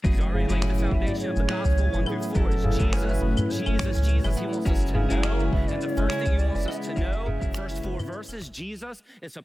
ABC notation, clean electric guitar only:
X:1
M:4/4
L:1/16
Q:"Swing 16ths" 1/4=104
K:F#m
V:1 name="Clean electric guitar"
[F,A,CEG]3 [F,A,CEG]6- [F,A,CEG] [F,A,CEG]6 | [F,A,CEA]3 [F,A,CEG]12- [F,A,CEG] | [CEG]3 [CEG]6- [CEG] [CEG]6 | [CEG]3 [CEG]8- [CEG]3 [CEG]2 |]